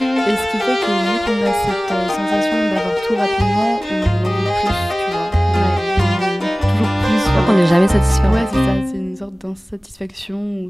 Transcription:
Already playing: C4 F4 A4 C5
0.00 F5
0.16 F4 A4 C5 F5
0.38 F4 A4 C5 F5
0.60 G4 A4 C5 F5
0.81 F4 G#4 A#4 D5 F5
1.03 A#4 D5 F5
1.26 G#4 A#4 D5 F5
1.45 G#4 A#4 D5 F5
1.67 G4 G#4 A#4 D5 F5
1.89 F4 A#4 D5 F5
2.08 G4 A#4 D#5 G5
2.14 D#4
2.31 A#4 D#5 G5
2.51 G4 A#4 D#5 G5
2.75 G4 A#4 D#5 G5
2.97 G4 A#4 D#5 G5
3.18 G4 A#4 D#5 G5
3.40 G#2 D#4 G#4 C5 D#5
3.61 G#4 C5 D#5
3.82 D#4 G#4 C5 D#5
4.02 G#2 D#4 F4 G#4 C5 D#5
4.25 D#4 G4 G#4 C5 D#5
4.46 G#4 C5 D#5
4.65 F4 G#4 C5 D#5
4.69 F2
4.90 G4 G#4 C5 D#5
5.11 F4 G#4 C5 D#5
5.32 F2 F4 G#4 C5 D#5
5.53 F4 G#4 C5 D#5
5.76 G4 G#4 C5 D#5
5.97 G2 F4 G4 B4 D5
6.19 G4 B4 D5
6.40 D#4 F4 G4 B4 D5
6.60 G2 D4 F4 G4 B4 D5
6.83 F4 G4 B4 D5
7.03 G4 B4 C5 D5
7.24 C2 D#4 G4 A#4 C5 D#5
7.46 G4 C5 D#5
7.69 D#4 G4 C5 D#5
7.89 C2 D#4 G4 A4 C5 D#5
8.10 D#4 G4 C5 D#5
8.32 G4 C5 D#5
8.53 C2 C4 D#4 G4 C5 D#5

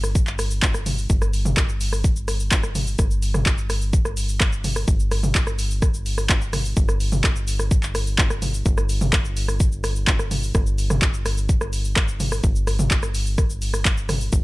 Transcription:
Already playing: G1
0.04 cross-stick, shaker
0.15 kick, shaker
0.27 clap, shaker
0.39 cross-stick, open hi-hat, shaker
0.51 shaker
0.62 kick, clap, shaker
0.74 cross-stick, shaker
0.86 mid tom, open hi-hat, shaker
0.98 shaker
1.10 G1, kick, shaker
1.22 cross-stick, shaker
1.33 open hi-hat, shaker
1.45 mid tom, shaker
1.57 kick, cross-stick, clap, shaker
1.69 shaker
1.81 open hi-hat, shaker
1.93 cross-stick, shaker
2.04 kick, shaker
2.16 shaker
2.28 cross-stick, open hi-hat, shaker
2.40 shaker
2.52 kick, clap, shaker
2.63 cross-stick, shaker
2.75 mid tom, open hi-hat, shaker
2.87 shaker
2.99 G1, kick, cross-stick, shaker
3.11 shaker
3.22 open hi-hat, shaker
3.34 cross-stick, mid tom, shaker
3.46 kick, clap, shaker
3.58 shaker
3.70 cross-stick, open hi-hat, shaker
3.82 shaker
3.93 kick, shaker
4.05 cross-stick, shaker
4.17 open hi-hat, shaker
4.29 shaker
4.41 kick, cross-stick, clap, shaker
4.53 shaker
4.64 mid tom, open hi-hat, shaker
4.76 cross-stick, shaker
4.88 G1, kick, shaker
5.00 shaker
5.11 cross-stick, open hi-hat, shaker
5.23 mid tom, shaker
5.35 kick, clap, shaker
5.47 cross-stick, shaker
5.59 open hi-hat, shaker
5.71 shaker
5.82 kick, cross-stick, shaker
5.94 shaker
6.06 open hi-hat, shaker
6.18 cross-stick, shaker
6.29 kick, clap, shaker
6.41 shaker
6.53 cross-stick, mid tom, open hi-hat, shaker
6.65 shaker
6.77 G1, kick, shaker
6.89 cross-stick, shaker
7.00 open hi-hat, shaker
7.12 mid tom, shaker
7.24 kick, cross-stick, clap, shaker
7.36 shaker
7.48 open hi-hat, shaker
7.59 cross-stick, shaker
7.71 kick, shaker
7.83 clap, shaker
7.95 cross-stick, open hi-hat, shaker
8.07 shaker
8.18 kick, clap, shaker
8.30 cross-stick, shaker
8.42 mid tom, open hi-hat, shaker
8.54 shaker
8.66 G1, kick, shaker
8.78 cross-stick, shaker
8.89 open hi-hat, shaker
9.01 mid tom, shaker
9.13 kick, cross-stick, clap, shaker
9.25 shaker
9.37 open hi-hat, shaker
9.48 cross-stick, shaker
9.60 kick, shaker
9.72 shaker
9.84 cross-stick, open hi-hat, shaker
9.96 shaker
10.07 kick, clap, shaker
10.19 cross-stick, shaker
10.31 mid tom, open hi-hat, shaker
10.43 shaker
10.55 G1, kick, cross-stick, shaker
10.67 shaker
10.78 open hi-hat, shaker
10.90 cross-stick, mid tom, shaker
11.02 kick, clap, shaker
11.14 shaker
11.26 cross-stick, open hi-hat, shaker
11.37 shaker
11.49 kick, shaker
11.61 cross-stick, shaker
11.73 open hi-hat, shaker
11.85 shaker
11.96 kick, cross-stick, clap, shaker
12.08 shaker
12.20 mid tom, open hi-hat, shaker
12.32 cross-stick, shaker
12.44 G1, kick, shaker
12.56 shaker
12.67 cross-stick, open hi-hat, shaker
12.79 mid tom, shaker
12.91 kick, clap, shaker
13.03 cross-stick, shaker
13.15 open hi-hat, shaker
13.26 shaker
13.38 kick, cross-stick, shaker
13.50 shaker
13.62 open hi-hat, shaker
13.74 cross-stick, shaker
13.85 kick, clap, shaker
13.97 shaker
14.09 cross-stick, mid tom, open hi-hat, shaker
14.21 shaker
14.33 G1, kick, shaker

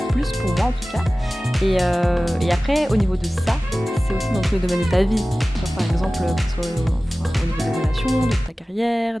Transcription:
Already playing: A3 C4 E4 F#4
0.00 C5
0.09 A1, kick, tambourine, cabasa
0.23 cross-stick, tambourine
0.33 A1, open hi-hat, cabasa
0.47 tambourine, low conga, cabasa
0.57 kick, clap, tambourine, cabasa
0.72 tambourine
0.81 E5, open hi-hat, high conga, cabasa
0.95 E2 E5, tambourine, low conga, cabasa
1.05 A3 C#4 D#4 F#4, kick, tambourine, cabasa
1.19 B1 D#5, tambourine, high conga
1.31 open hi-hat, cabasa
1.44 B2, tambourine, cabasa
1.55 kick, clap, cabasa
1.69 tambourine
1.79 B1, open hi-hat, cabasa
1.93 tambourine, cabasa
2.03 E2 G#3 B3 C#4 F#4, kick, tambourine, cabasa
2.17 cross-stick, tambourine
2.27 E2, open hi-hat, cabasa
2.41 tambourine, low conga, cabasa
2.52 kick, clap, cabasa
2.66 tambourine
2.76 open hi-hat, high conga, cabasa
2.89 B1, tambourine, low conga, cabasa
3.00 kick, tambourine, cabasa
3.15 tambourine
3.24 open hi-hat, cabasa
3.38 E1, cross-stick, tambourine, cabasa
3.48 kick, clap, cabasa
3.62 C#5, tambourine, high conga
3.72 A2 A3 C4 E4 F#4, open hi-hat, low conga, cabasa
3.86 C5, tambourine, cabasa
3.96 A1, kick, tambourine, cabasa
4.10 cross-stick, tambourine
4.20 A1, open hi-hat, cabasa
4.34 tambourine, low conga, cabasa
4.44 kick, clap, tambourine, cabasa
4.58 tambourine
4.69 C5, open hi-hat, high conga, cabasa
4.82 E2, tambourine, low conga, cabasa
4.92 A3 C#4 D#4 F#4, kick, cabasa
5.06 B1, tambourine, high conga
5.17 open hi-hat, cabasa
5.31 B2, tambourine, cabasa
5.42 kick, snare, clap, cabasa
5.55 D#2, snare, tambourine
5.66 open hi-hat, cabasa
5.79 A2, snare, tambourine, cabasa
5.89 G#3 B3 C#4 F#4, kick, cabasa
6.04 cross-stick, tambourine
6.14 E2, open hi-hat, cabasa
6.27 tambourine, low conga, cabasa
6.39 kick, clap, cabasa
6.52 tambourine
6.63 open hi-hat, high conga, cabasa
6.76 B1, tambourine, low conga, cabasa
6.87 E2, kick, tambourine, cabasa
7.01 tambourine
7.11 open hi-hat, cabasa
7.24 E1, cross-stick, tambourine, cabasa
7.35 C#2, kick, clap, cabasa
7.49 C#5, tambourine, high conga
7.59 A2 A3 C4 E4 F#4, open hi-hat, low conga, cabasa
7.73 C5, tambourine, cabasa
7.84 A1, kick, cabasa
7.97 cross-stick, tambourine
8.08 A1, open hi-hat, cabasa
8.21 tambourine, low conga, cabasa
8.32 kick, clap, tambourine, cabasa
8.46 tambourine

